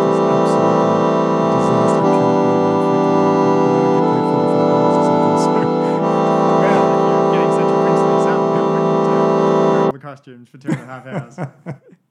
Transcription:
0.00 9.91 E3 medium
0.00 9.91 G3 medium
0.00 1.99 A3 medium
0.00 1.99 C4 medium
0.00 1.99 G4 loud
2.02 5.95 B3 medium
2.02 5.95 D4 medium
2.02 3.99 G4 medium
4.01 5.97 A4 loud
5.99 9.91 A3 medium
5.99 9.91 C4 medium
5.99 9.91 G4 loud

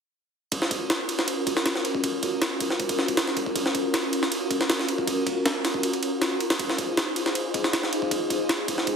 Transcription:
0.52 kick loud
0.52 ride medium
0.62 snare soft
0.71 kick medium
0.71 ride medium
0.90 snare loud
0.90 ride medium
1.08 1.82 C#4 medium
1.08 1.82 F4 medium
1.08 1.82 F#4 medium
1.08 1.83 A#4 loud
1.08 ride medium
1.19 snare medium
1.28 ride medium
1.47 kick medium
1.47 ride medium
1.57 snare medium
1.66 snare loud
1.66 ride medium
1.75 snare soft
1.85 ride medium
1.95 kick medium
2.04 kick loud
2.04 ride medium
2.23 kick medium
2.23 ride medium
2.42 snare loud
2.42 ride medium
2.60 3.34 C#4 medium
2.60 3.34 F4 medium
2.60 3.34 F#4 medium
2.60 3.34 A#4 loud
2.60 kick loud
2.60 ride medium
2.70 snare soft
2.80 kick medium
2.80 ride medium
2.89 kick medium
2.89 ride medium
2.99 snare soft
3.08 kick medium
3.08 ride medium
3.17 snare loud
3.17 ride medium
3.27 snare soft
3.37 kick medium
3.37 ride medium
3.46 kick medium
3.56 kick loud
3.56 ride medium
3.66 snare soft
3.75 kick medium
3.75 ride medium
3.94 snare loud
3.94 ride medium
4.13 4.87 C#4 medium
4.13 4.87 F4 medium
4.13 4.87 F#4 medium
4.13 4.86 A#4 loud
4.13 ride medium
4.23 snare medium
4.32 ride medium
4.51 kick medium
4.51 ride medium
4.61 snare medium
4.70 snare loud
4.70 ride medium
4.79 snare soft
4.88 ride medium
4.98 kick medium
5.07 kick loud
5.07 ride medium
5.27 kick medium
5.27 ride medium
5.46 snare loud
5.46 ride medium
5.65 snare medium
5.65 ride medium
5.74 kick medium
5.83 ride medium
5.93 ride soft
6.03 ride medium
6.22 snare loud
6.22 ride medium
6.40 ride medium
6.50 snare medium
6.50 ride medium
6.59 kick loud
6.59 ride medium
6.70 snare soft
6.78 kick medium
6.78 ride medium
6.97 snare loud
6.97 ride medium
7.16 7.90 D#4 medium
7.16 7.90 F4 medium
7.16 7.90 G#4 medium
7.16 7.90 C5 loud
7.16 ride medium
7.26 snare medium
7.35 ride medium
7.54 kick medium
7.54 ride medium
7.64 snare medium
7.73 snare loud
7.73 ride medium
7.83 snare soft
7.93 ride medium
8.02 kick medium
8.11 kick loud
8.11 ride medium
8.30 kick medium
8.30 ride medium
8.49 snare loud
8.49 ride medium
8.68 8.96 D#4 medium
8.68 8.96 F4 medium
8.68 8.96 G#4 medium
8.68 8.96 C5 loud
8.68 kick medium
8.68 ride medium
8.78 snare soft
8.87 kick medium
8.87 ride medium

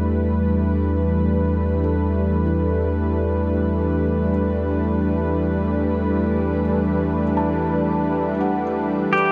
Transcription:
0.00 9.07 E2 medium
0.00 9.31 E3 medium
0.00 9.31 G3 medium
0.00 9.31 A3 medium
0.00 9.31 D4 medium
0.00 4.28 G4 medium
0.00 9.31 B4 medium
1.84 6.61 A4 medium
2.46 7.23 E3 medium
7.37 8.61 A5 medium
8.34 9.31 E4 soft
8.41 9.31 F#5 medium
9.12 9.31 E2 medium
9.12 9.31 G4 loud
9.12 9.31 G4 medium

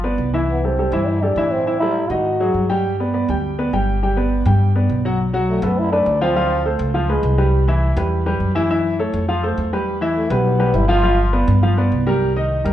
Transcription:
0.00 0.16 G1 medium
0.00 0.28 B3 medium
0.00 0.28 B4 medium
0.04 0.28 D5 medium
0.18 0.87 C2 medium
0.33 0.58 E3 medium
0.33 0.58 E4 medium
0.33 0.58 E5 medium
0.51 0.66 B3 medium
0.64 0.76 G3 medium
0.64 1.10 C4 medium
0.64 0.76 G4 medium
0.64 0.76 A4 medium
0.79 0.90 G3 medium
0.79 0.91 G4 medium
0.79 0.91 A4 medium
0.92 1.33 G2 medium
0.92 1.17 E3 medium
0.92 1.17 E4 medium
0.92 1.17 E5 medium
1.09 1.25 E4 medium
1.22 1.34 G3 medium
1.22 1.53 D4 medium
1.22 1.35 G4 medium
1.22 1.35 A4 medium
1.36 2.04 A2 medium
1.36 1.61 E3 medium
1.36 1.61 E4 medium
1.36 1.61 E5 medium
1.52 1.79 C4 medium
1.67 1.78 E3 medium
1.67 1.79 E4 medium
1.67 1.79 E5 medium
1.80 2.05 G3 medium
1.80 2.12 E4 medium
1.80 2.05 G4 medium
1.80 2.05 A4 medium
2.10 2.51 G#2 medium
2.10 2.35 D#3 medium
2.10 2.35 D#4 medium
2.10 2.69 F#4 medium
2.10 2.35 D#5 medium
2.40 2.64 F#3 medium
2.40 2.64 F#4 medium
2.40 2.65 G#4 medium
2.54 3.22 G2 medium
2.69 2.93 G3 medium
2.69 2.94 G4 medium
2.69 2.94 G5 medium
3.00 3.11 B3 medium
3.00 3.12 B4 medium
3.00 3.12 D5 medium
3.14 3.26 B3 medium
3.14 3.26 B4 medium
3.14 3.26 D5 medium
3.28 3.69 D2 medium
3.28 3.53 G3 medium
3.28 3.53 G4 medium
3.28 3.53 G5 medium
3.58 3.70 B3 medium
3.58 3.70 B4 medium
3.58 3.70 D5 medium
3.73 4.40 G1 medium
3.73 3.97 G3 medium
3.73 3.97 G4 medium
3.73 3.97 G5 medium
4.03 4.14 G3 medium
4.03 4.14 G4 medium
4.03 4.15 G5 medium
4.16 4.40 B3 medium
4.16 4.41 B4 medium
4.16 4.41 D5 medium
4.45 4.86 G2 loud
4.45 4.70 G3 medium
4.45 4.70 G4 medium
4.45 4.70 G5 medium
4.75 4.99 B3 medium
4.75 4.99 B4 medium
4.75 4.99 D5 medium
4.89 5.57 B1 medium
5.05 5.17 F#3 medium
5.05 5.17 F#4 medium
5.05 5.17 F#5 medium
5.33 5.57 F#3 medium
5.33 5.58 F#4 medium
5.33 5.58 F#5 medium
5.50 5.66 A3 medium
5.62 6.03 F#2 loud
5.62 5.87 A3 medium
5.62 5.80 B3 medium
5.62 5.87 A4 medium
5.62 5.87 B4 medium
5.79 5.92 E4 loud
5.92 6.16 A3 medium
5.92 6.19 D4 medium
5.92 6.16 A4 medium
5.92 6.16 B4 medium
6.06 6.74 D2 medium
6.21 6.33 F3 medium
6.21 6.76 C4 medium
6.21 6.33 F4 medium
6.21 6.33 F5 medium
6.36 6.60 F3 medium
6.36 6.60 F4 medium
6.36 6.60 F5 medium
6.65 6.89 A3 medium
6.65 6.89 A4 medium
6.65 6.89 C5 medium
6.79 7.20 C#2 loud
6.94 7.06 F3 medium
6.94 7.06 F4 medium
6.94 7.06 F5 medium
7.09 7.33 G#3 medium
7.09 7.33 G#4 medium
7.09 7.33 B4 medium
7.23 7.91 C2 medium
7.38 7.62 G3 medium
7.38 7.62 G4 medium
7.38 7.62 B4 medium
7.68 7.91 E3 medium
7.68 7.92 E4 medium
7.68 7.92 E5 medium
7.96 8.37 E2 loud
7.96 8.20 G3 medium
7.96 8.21 G4 medium
7.96 8.21 B4 medium
8.26 8.50 G3 medium
8.26 8.50 G4 medium
8.26 8.50 B4 medium
8.40 9.08 F#2 medium
8.55 8.67 E3 medium
8.55 8.67 E4 medium
8.55 8.67 E5 medium
8.70 8.94 E3 medium
8.70 8.94 E4 medium
8.70 8.94 E5 medium
8.99 9.23 A3 medium
8.99 9.23 A4 medium
8.99 9.23 C#5 medium
9.13 9.54 F2 loud
9.28 9.40 F3 medium
9.28 9.40 F4 medium
9.28 9.41 F5 medium
9.43 9.67 A3 medium
9.43 9.67 A4 medium
9.43 9.68 C5 medium
9.57 10.25 E2 medium
9.73 9.96 G3 medium
9.73 9.97 G4 medium
9.73 9.97 B4 medium
10.01 10.25 E3 medium
10.01 10.25 E4 medium
10.01 10.26 E5 medium
10.16 10.33 A3 medium
10.30 10.71 B1 loud
10.30 10.55 G3 medium
10.30 10.77 B3 loud
10.30 10.55 G4 medium
10.30 10.55 B4 medium
10.59 10.84 G3 medium
10.59 10.84 G4 medium
10.59 10.84 B4 medium
10.74 11.42 G1 medium
10.74 10.90 E4 loud
10.88 11.01 F3 medium
10.88 11.01 F4 medium
10.88 11.18 F4 loud
10.88 11.01 F5 medium
11.03 11.27 F3 medium
11.03 11.28 F4 medium
11.03 11.28 F5 medium
11.33 11.57 B3 medium
11.33 11.57 B4 medium
11.33 11.57 D5 medium
11.48 11.89 G2 loud
11.63 11.75 F3 medium
11.63 11.75 F4 medium
11.63 11.75 F5 medium
11.77 12.01 B3 medium
11.77 12.02 B4 medium
11.77 12.02 D5 medium
11.92 12.60 C2 medium
12.06 12.31 G3 medium
12.06 12.31 G4 medium
12.06 12.31 A#4 medium
12.36 12.60 D#3 medium
12.36 12.60 D#4 medium
12.36 12.60 D#5 medium
12.64 12.72 G2 loud
12.64 12.72 G3 medium
12.64 12.72 G4 medium
12.64 12.72 A#4 medium

